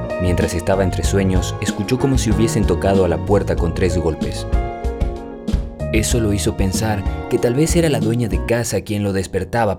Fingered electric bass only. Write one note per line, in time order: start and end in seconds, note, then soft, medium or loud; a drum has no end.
0.10 muted fingered electric bass stroke soft
0.26 0.38 G#1 medium
0.74 0.98 G1 medium
1.05 1.54 G#1 loud
2.00 muted fingered electric bass stroke soft
2.15 2.28 G#2 medium
2.32 2.56 D#3 loud
2.63 2.88 D#2 medium
3.11 3.23 F#2 medium
3.26 3.38 G#1 medium
3.42 3.54 A1 medium
3.58 3.95 A#1 medium
4.06 muted fingered electric bass stroke soft
4.22 4.46 G#1 medium
4.53 4.65 A#1 medium
5.80 6.05 D2 medium
6.11 6.48 D#2 loud
6.59 muted fingered electric bass stroke soft
6.76 7.00 F#2 medium
7.06 7.18 D#2 medium
7.70 7.82 D#2 medium
7.87 8.11 D#3 medium
8.33 8.49 B1 medium